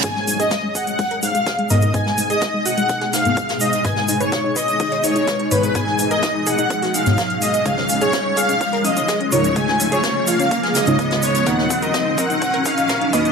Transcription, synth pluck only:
\new Staff \with { instrumentName = "Synth pluck" } { \time 4/4 \key gis \dorian \tempo 4 = 126 gis'16 gis16 gis16 gis'16 gis16 gis16 gis'16 gis16 gis16 ais'16 gis16 gis16 gis'16 gis16 ais'16 gis16 | gis'16 gis16 gis16 gis'16 gis16 gis16 fis'16 gis16 gis16 gis'4. r16 | b'16 dis'16 dis'16 b'16 dis'16 dis'16 b'16 dis'16 dis'16 cis''16 dis'16 dis'16 b'16 dis'16 cis''16 dis'16 | b'16 dis'16 dis'16 ais'16 dis'16 dis'16 gis'16 dis'16 dis'16 fis'4. r16 |
gis'16 cis'16 cis'16 gis'16 cis'16 cis'16 gis'16 cis'16 cis'16 ais'16 cis'16 cis'16 gis'16 cis'16 ais'16 cis'16 | gis'16 cis'16 cis'16 gis'16 cis'16 cis'16 eis'16 cis'16 cis'16 gis'4. r16 | ais'16 dis'16 dis'16 ais'16 dis'16 dis'16 ais'16 dis'16 dis'16 ais'16 dis'16 dis'16 ais'16 dis'16 b'16 dis'16 | }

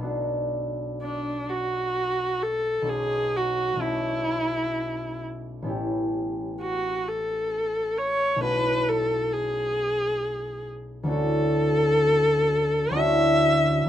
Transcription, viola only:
\new Staff \with { instrumentName = "Viola" } { \time 3/4 \key b \minor \tempo 4 = 65 r4 d'8 fis'4 a'8 | gis'8 fis'8 e'4. r8 | r4 fis'8 a'4 cis''8 | b'8 a'8 gis'4. r8 |
a'2 e''4 | }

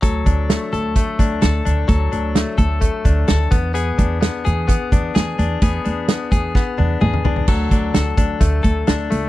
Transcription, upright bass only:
\new Staff \with { instrumentName = "Upright bass" } { \clef bass \time 4/4 \key d \lydian \tempo 4 = 129 d,8 d,8. r16 d,8. r16 d,8 d,8 d,8 | d,8 d,8. r16 d,8. r16 d,8 d,8 e,8~ | e,8 e,8. r16 e,8. r16 e,8 e,8 e,8 | e,8 e,8. r16 e,8. r16 e,8 e,8 e,8 |
d,8 d,8 d,8 d,8 d,8 d,8 d,8 cis,8 | }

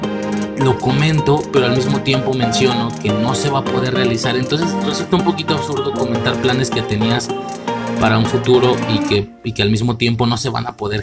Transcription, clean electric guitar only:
\new Staff \with { instrumentName = "Clean electric guitar" } { \time 4/4 \key ees \major \tempo 4 = 157 c''8 r4 bes'8 r16 c''8 r16 bes'8 r8 | ees''8 r4 ees''8 r16 f''8 r16 aes''8 r8 | d''8 r4 c''8 r16 d''8 r16 c''8 r8 | bes'8 r4 g'8 r16 bes'8 r16 aes'8 r8 |
aes'8 r4 g'8 r16 aes'8 r16 g'8 r8 | bes'8 r4 aes'8 r16 g'8 r16 d'8 r8 | }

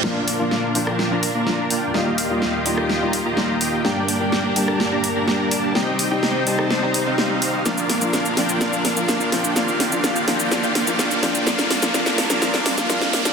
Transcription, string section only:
\new Staff \with { instrumentName = "String section" } { \time 4/4 \key bes \major \tempo 4 = 126 << { <bes, d' bes'>1 | <ees, f' g'>1 | <g, d' bes'>1 | <c ees' c''>1 |
<bes, d' bes'>1 | <ees, f' g'>1 | <g, d' bes'>1 | } \\ { f1 | ees1 | g1~ | g1 |
f1 | ees1 | g1 | } >> }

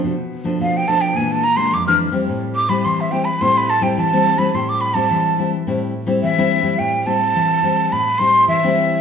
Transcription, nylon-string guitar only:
\new Staff \with { instrumentName = "Nylon-string guitar" } { \time 4/4 \key a \minor \tempo 4 = 107 << { <f a d'>16 r8 <f a d'>8. <f a d'>8 <e aes d'>8 r16 <e aes d'>8 <e aes d'>8 <g c' e'>16~ | <g c' e'>8. <g c' e'>8. <g c' e'>16 r16 <g c' e'>8 r16 <g c' e'>8 <g c' e'>8 <g c' e'>16 | <g c' e'>8. <g c' e'>8. <g c' e'>16 r16 <g c' e'>8 r16 <g c' e'>8 <g c' e'>8 <g c' e'>16~ | <g c' e'>8 <g c' e'>4 <g c' e'>8. r16 <g c' e'>8. <g c' e'>8. | } \\ { b,4 b,4 bes,4 f,4 | a,4 e4 a,4 e4 | a,4 e4 a,4 e4 | a,4 e4 a,4 e4 | } >> }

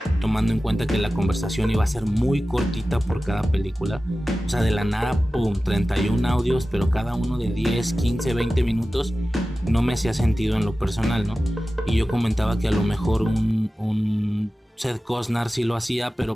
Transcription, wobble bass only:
\new Staff \with { instrumentName = "Wobble bass" } { \clef bass \time 4/4 \key bes \lydian \tempo 4 = 142 a,,2 a,,2~ | a,,4 bes,,4 a,,2 | a,,2 a,,2~ | a,,4 bes,,4 bes,,4 a,,4 |
a,,2 a,,2~ | a,,4 bes,,4 a,,2 | a,,2 a,,2~ | a,,4 bes,,4 a,,2 | }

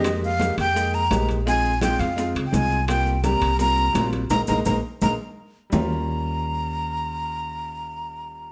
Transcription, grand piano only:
\new Staff \with { instrumentName = "Grand piano" } { \time 4/4 \key ees \mixolydian \tempo 4 = 169 <aes bes ees' g'>8 r8 <aes bes ees' g'>8 r8 <aes bes ees' aes'>8 r8 <aes bes ees' g'>8 r8 | <aes c' ees' f'>8 r8 <aes c' ees' f'>8 r8 <aes c' ees' f'>8 r8 <aes c' ees' f'>8 r8 | <g bes c' f'>8 r8 <g bes c' g'>8 r8 <g bes c' f'>8 r8 <g bes c' f'>8 r8 | <aes bes ees'>8 <aes bes ees'>8 <aes bes ees'>8 r8 <aes bes ees'>8 r4. |
<g bes des' f'>1~ | <g bes des' f'>1 | }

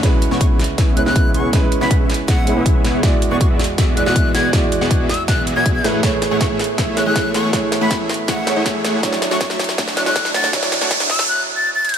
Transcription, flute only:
\new Staff \with { instrumentName = "Flute" } { \time 4/4 \key cis \phrygian \tempo 4 = 160 r8. cis'''16 cis'''16 r4 r16 fis'''16 fis'''8. cis'''8 | r8. b''8 r8. fis''4 r4 | r8. cis'''16 cis'''16 r4 r16 fis'''16 fis'''8. gis'''8 | r4. e'''8 fis'''8 r16 gis'''8 gis'''16 r8 |
r8. cis'''16 cis'''16 r4 r16 fis'''16 fis'''8. cis'''8 | r8. b''8 r8. fis''4 r4 | r8. cis'''16 cis'''16 r4 r16 fis'''16 fis'''8. a'''8 | r4. e'''8 fis'''8 r16 a'''8 a'''8. | }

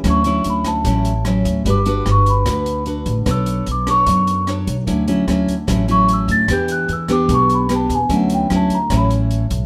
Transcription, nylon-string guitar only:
\new Staff \with { instrumentName = "Nylon-string guitar" } { \time 4/4 \key d \major \tempo 4 = 149 << { <fis cis' e'>8 <fis cis' e'>4. <fis cis' e'>8 r8 <fis cis' e'>4 | <d' fis' b'>8 <d' fis' b'>4. <d' fis' b'>4 <d' fis' b'>8 r8 | <d' a' cis''>4 r8 <d' a' cis''>4. <d' a' cis''>8 r8 | <fis cis' e'>8 <fis cis' e'>8 <fis cis' e'>8 r8 <fis cis' e'>8 <fis cis' e'>4. |
<b d' g'>4 r8 <b d' g'>4. <b d' g'>8 r8 | <fis cis' e'>4 <fis cis' e'>8 r8 <fis cis' e'>4. r8 | } \\ { d2 a,2 | g2 d2 | b2 fis2 | d2 a,2 |
e2 b,2 | d2 a,2 | } >> }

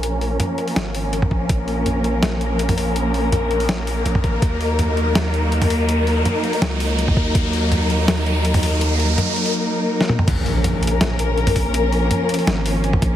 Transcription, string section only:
\new Staff \with { instrumentName = "String section" } { \time 4/4 \key bes \minor \tempo 4 = 164 << { <bes bes'>1~ | <bes bes'>1~ | <bes bes'>1~ | <bes bes'>1~ |
<bes bes'>1~ | <bes bes'>1~ | <bes bes'>1 | <bes bes'>1~ |
<bes bes'>1 | } \\ { <f des'>1~ | <f des'>1~ | <f des'>1 | <ges ees'>1~ |
<ges ees'>1~ | <ges ees'>1~ | <ges ees'>1 | <f des'>1~ |
<f des'>1 | } >> }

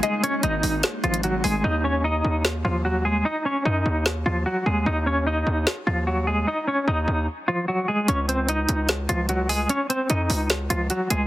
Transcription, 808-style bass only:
\new Staff \with { instrumentName = "808-style bass" } { \clef bass \time 4/4 \key ees \dorian \tempo 4 = 149 r4 aes,,8 aes,,8 r8 aes,,4 aes,,8 | ees,4. ees,4 ees,4. | r4 ges,8 ees,4 ees,8 r8 ees,8 | ees,4. ees,8 r8 ees,4. |
r4 ees,8 ees,8 r2 | des,4. des,4 des,4. | r4 f,8 des,4 des,8 r8 des,8 | }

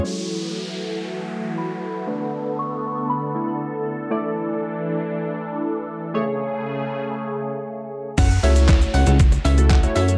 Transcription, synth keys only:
\new Staff \with { instrumentName = "Synth keys" } { \time 4/4 \key fis \minor \tempo 4 = 118 <fis e' a'>1 | <a d' b'>2~ <a d' b'>8 <a d' e'>4. | <a e' d''>1 | <a gis' cis''>1 |
r8 <a e' fis' cis''>4. r8. <a e' fis' a'>8 <a e' fis' cis''>8 r16 | }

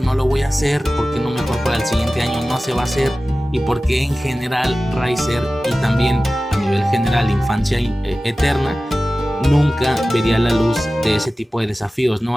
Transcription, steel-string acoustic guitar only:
\new Staff \with { instrumentName = "Steel-string acoustic guitar" } { \time 7/8 \tempo 4 = 112 g8 <d' g' bes'>8 <d' g' bes'>8 d8 <d' g' bes'>8 g8 <d' g' bes'>8 | ees8 <ees' g' bes'>8 <ees' g' bes'>8 bes8 <ees' g' bes'>8 ees8 <ees' g' bes'>8 | d8 <d' fis' a'>8 <d' fis' a'>8 a8 <d' fis' a'>8 d8 <d' fis' a'>8 | c8 <c' e' g'>8 <c' e' g'>8 g8 <c' e' g'>8 c8 <c' e' g'>8 |
g8 <d' g' bes'>8 <d' g' bes'>8 d8 <d' g' bes'>8 g8 <d' g' bes'>8 | ees8 <ees' g' bes'>8 <bes ees' g'>8 bes8 <ees' g' bes'>8 ees8 <ees' g' bes'>8 | }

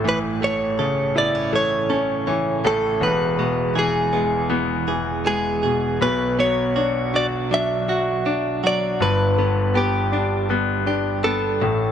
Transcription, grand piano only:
\new Staff \with { instrumentName = "Grand piano" } { \clef bass \time 4/4 \key g \lydian \tempo 4 = 80 <a,, a, e>8 a8 cis8 e'8 a8 cis'8 e8 <a,, a,>8 | <e,, e,>8 b,8 e8 gis8 b8 e8 gis8 b,8 | <b,, b,>8 fis8 d'8 fis'8 d'8 fis'8 d'8 fis8 | <g,, g,>8 d8 b8 d'8 b8 d'8 b8 <a,, a,>8 | }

